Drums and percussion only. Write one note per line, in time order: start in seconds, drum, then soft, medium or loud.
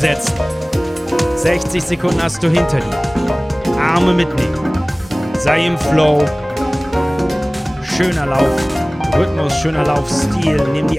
0.11 snare soft
0.24 snare soft
0.36 kick soft
0.36 ride medium
0.72 kick soft
0.72 hi-hat pedal soft
0.72 ride medium
0.96 ride soft
1.09 kick soft
1.09 ride medium
1.46 kick soft
1.46 hi-hat pedal medium
1.46 ride medium
1.70 ride soft
1.82 kick soft
1.82 ride medium
2.07 snare soft
2.19 kick soft
2.19 hi-hat pedal medium
2.19 ride medium
2.43 ride soft
2.55 kick soft
2.55 ride medium
2.79 snare soft
2.91 kick soft
2.91 hi-hat pedal soft
2.91 ride medium
3.16 snare soft
3.16 ride soft
3.28 kick soft
3.28 ride medium
3.65 kick soft
3.65 hi-hat pedal medium
3.65 ride medium
3.89 ride soft
4.01 kick soft
4.01 ride medium
4.38 kick soft
4.38 hi-hat pedal medium
4.38 ride medium
4.74 kick soft
4.74 ride soft
5.11 kick soft
5.11 hi-hat pedal medium
5.11 ride medium
5.47 kick soft
5.47 ride medium
5.83 kick soft
5.83 hi-hat pedal medium
5.83 ride medium
6.08 ride soft
6.20 kick soft
6.20 ride medium
6.56 kick soft
6.56 hi-hat pedal medium
6.56 ride medium
6.81 ride soft
6.93 kick soft
6.93 ride medium
7.29 kick soft
7.29 hi-hat pedal medium
7.29 ride medium
7.66 kick soft
7.66 ride medium
8.03 kick soft
8.03 hi-hat pedal medium
8.03 ride medium
8.39 kick soft
8.39 ride medium
8.76 kick soft
8.76 hi-hat pedal medium
8.76 ride medium
9.12 kick soft
9.12 ride medium
9.49 kick soft
9.49 hi-hat pedal soft
9.49 ride medium
9.85 kick soft
9.85 ride medium
10.10 ride soft
10.22 kick soft
10.22 hi-hat pedal medium
10.22 ride medium
10.58 kick soft
10.58 ride medium